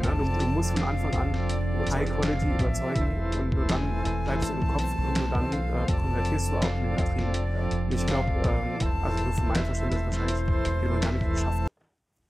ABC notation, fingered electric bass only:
X:1
M:4/4
L:1/16
Q:"Swing 16ths" 1/4=82
K:Am
V:1 name="Fingered electric bass" clef=bass
F,,,6 F,,,4 F,,,4 A,,, z | E,,,6 E,,,2 ^G,,,2 B,,, B,,,4- B,,, | F,,,6 F,,,4 F,,,4 A,,, z | E,,,6 E,,,4 E,,,6 |]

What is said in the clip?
Ne? Du, Richtig, du musst ja. von Anfang an überzeugen. High Quality überzeugen ja. und nur dann bleibst du im Kopf und nur dann ähm, konvertierst du auch in den ja. Betrieben. Und ich glaube, ähm, also nur für mein Verständnis wahrscheinlich hätte man gar nicht geschafft,